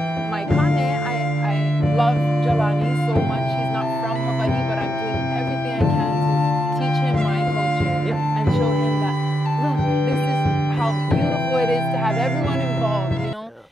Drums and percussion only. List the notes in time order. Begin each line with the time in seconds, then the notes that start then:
0.17 frame drum
0.50 frame drum
1.83 frame drum
2.16 frame drum
2.49 frame drum
2.81 frame drum
3.16 frame drum
4.48 frame drum
4.81 frame drum
5.14 frame drum
5.47 frame drum
5.80 frame drum
7.13 frame drum
7.47 frame drum
7.80 frame drum
8.13 frame drum
8.47 frame drum
9.79 frame drum
10.12 frame drum
10.45 frame drum
10.78 frame drum
11.11 frame drum
12.44 frame drum
12.78 frame drum
13.11 frame drum